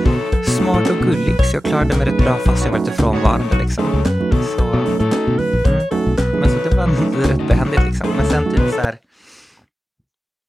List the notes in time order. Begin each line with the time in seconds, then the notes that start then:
0.05 B2 D#4 A4 C#5, kick, open hi-hat, low conga
0.20 D#4 F#4
0.32 muted fingered electric bass stroke, kick, closed hi-hat, cowbell, high conga
0.47 B2 D#4 A4 C#5, muted conga
0.58 A3 C#4 D#4 F#4, open hi-hat, high conga
0.74 A2 D#4 A4 C#5, closed hi-hat
0.85 A3 C#4 D#4 F#4 A4 D#5, snare, clap, closed hi-hat, cowbell, muted conga
1.00 B2, muted conga, low conga
1.12 B4, open hi-hat, high conga, low conga
1.28 A#1
1.39 B1 C#5, kick, closed hi-hat, cowbell, muted conga
1.54 closed hi-hat, muted conga
1.64 A3 C#4 D#4 F#4 A4, open hi-hat, cowbell, high conga
1.81 B1
1.92 B1 B4, snare, clap, closed hi-hat, cowbell
2.06 A3 C#4 D#4 G#4, muted conga, high conga
2.19 B2 A3 C#4 D#4 F#4 A4 C#5, kick, open hi-hat, low conga
2.33 D#4 F#4
2.45 B1 D#4 A4 C#5, kick, closed hi-hat, cowbell, muted conga, high conga
2.60 A3 C#4 F#4 C#5
2.71 A3 C#4 D#4 F#4, open hi-hat, high conga
2.87 A3 C#4 F#4 C#5, closed hi-hat
2.98 C#2 A3 C#4 D#4 F#4, snare, clap, closed hi-hat, cowbell
3.13 A3 C#4 D#4 F#4 A4 C#5 D#5, muted conga, low conga
3.25 A#1, kick, open hi-hat, cowbell, high conga, low conga
3.40 D#4 A4 C#5
3.52 B1 F#4, kick, closed hi-hat, cowbell, muted conga
3.67 closed hi-hat, muted conga
3.78 A3 C#4 D#4 G#4 A4 C#5, open hi-hat, cowbell, high conga
3.93 C#2
4.04 F#2 B4, snare, clap, closed hi-hat, cowbell, muted conga
4.20 A3 C#4 D#4 F#4, muted conga, high conga
4.31 B2 D#4 A4 C#5, kick, open hi-hat, low conga
4.46 D#4 F#4
4.58 muted fingered electric bass stroke, kick, closed hi-hat, cowbell, muted conga, high conga
4.73 B2 D#4 A4 C#5, muted conga
4.84 A3 C#4 D#4 A4, open hi-hat, high conga
4.99 A2 D#4 A4 C#5, closed hi-hat
5.12 A3 C#4 D#4 F#4 A4 D#5, snare, clap, closed hi-hat, cowbell, muted conga
5.27 B2, low conga
5.38 B4, open hi-hat, high conga, low conga
5.53 A#1
5.65 B1 C#5, kick, closed hi-hat, cowbell
5.80 closed hi-hat
5.91 A3 C#4 D#4 F#4 A4, open hi-hat, cowbell, high conga
6.07 B1
6.18 B1 B4, snare, clap, closed hi-hat, cowbell
6.33 A3 C#4 D#4 G#4, high conga
6.44 B2 D#4 A4 C#5, kick, open hi-hat, low conga
6.59 D#4 F#4
6.71 B1, kick, closed hi-hat, cowbell, high conga
6.86 D#4 A4 C#5, muted conga
6.97 A3 C#4 D#4 A4, open hi-hat, high conga
7.13 D#4 A4 C#5, closed hi-hat
7.24 C#2 A3 C#4 D#4 F#4, snare, clap, closed hi-hat, cowbell
7.39 D#4 A4 D#5, muted conga, low conga
7.51 A#1, kick, open hi-hat, high conga, low conga
7.66 D#4 A4 C#5
7.77 B1 F#4, kick, closed hi-hat, cowbell
7.93 closed hi-hat
8.04 A3 C#4 D#4 A4 C#5, open hi-hat, cowbell, high conga
8.19 C#2
8.30 D#2, snare, clap, closed hi-hat, cowbell, muted conga
8.45 A3 C#4 D#4 F#4, high conga
8.57 B2 D#4 A4 B4 C#5, kick, open hi-hat, low conga
8.72 D#4 F#4 A4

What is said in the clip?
smart och gullig, så jag klarade mig rätt bra fast jag var lite frånvarande. Liksom. Så, mm. men så det var rätt behändigt liksom. Men sen typ så här,